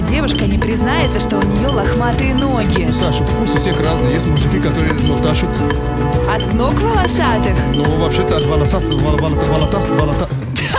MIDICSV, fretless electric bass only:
0, 0, Header, 1, 2, 480
1, 0, Start_track
1, 0, Key_signature, 2, "minor"
1, 0, Tempo, 535714
1, 73, Time_signature, 4, 2, 24, 8
1, 9150, End_track
2, 0, Start_track
2, 0, Title_t, "Fretless electric bass"
2, 0, Program_c, 0, 35
2, 70, Note_on_c, 0, 35, 92
2, 404, Note_off_c, 0, 35, 0
2, 457, Note_on_c, 0, 30, 88
2, 758, Note_off_c, 0, 30, 0
2, 793, Note_on_c, 0, 35, 87
2, 1125, Note_off_c, 0, 35, 0
2, 1268, Note_on_c, 0, 35, 94
2, 1603, Note_off_c, 0, 35, 0
2, 1651, Note_on_c, 0, 35, 86
2, 1956, Note_off_c, 0, 35, 0
2, 1990, Note_on_c, 0, 35, 92
2, 2324, Note_off_c, 0, 35, 0
2, 2373, Note_on_c, 0, 30, 92
2, 2677, Note_off_c, 0, 30, 0
2, 2708, Note_on_c, 0, 35, 84
2, 3043, Note_off_c, 0, 35, 0
2, 3192, Note_on_c, 0, 35, 92
2, 3525, Note_off_c, 0, 35, 0
2, 3574, Note_on_c, 0, 35, 89
2, 3877, Note_off_c, 0, 35, 0
2, 3910, Note_on_c, 0, 35, 91
2, 4244, Note_off_c, 0, 35, 0
2, 4291, Note_on_c, 0, 30, 93
2, 4596, Note_off_c, 0, 30, 0
2, 4631, Note_on_c, 0, 35, 94
2, 4964, Note_off_c, 0, 35, 0
2, 5111, Note_on_c, 0, 35, 95
2, 5444, Note_off_c, 0, 35, 0
2, 5498, Note_on_c, 0, 35, 93
2, 5799, Note_off_c, 0, 35, 0
2, 5830, Note_on_c, 0, 35, 91
2, 6164, Note_off_c, 0, 35, 0
2, 6218, Note_on_c, 0, 30, 96
2, 6519, Note_off_c, 0, 30, 0
2, 6554, Note_on_c, 0, 35, 90
2, 6885, Note_off_c, 0, 35, 0
2, 7033, Note_on_c, 0, 30, 86
2, 7365, Note_off_c, 0, 30, 0
2, 7417, Note_on_c, 0, 30, 83
2, 7492, Note_off_c, 0, 30, 0
2, 7750, Note_on_c, 0, 33, 90
2, 8084, Note_off_c, 0, 33, 0
2, 8133, Note_on_c, 0, 28, 95
2, 8437, Note_off_c, 0, 28, 0
2, 8472, Note_on_c, 0, 33, 93
2, 8805, Note_off_c, 0, 33, 0
2, 8951, Note_on_c, 0, 33, 84
2, 9150, Note_off_c, 0, 33, 0
2, 9150, End_track
0, 0, End_of_file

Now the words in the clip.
девушка не признается, что у нее лохматые ноги. Ну, Саша, вкус у всех разный. Есть мужики, которые, ну, ташутся. От ног волосатых? Ну, вообще-то от волоса... Вол, волота, волота...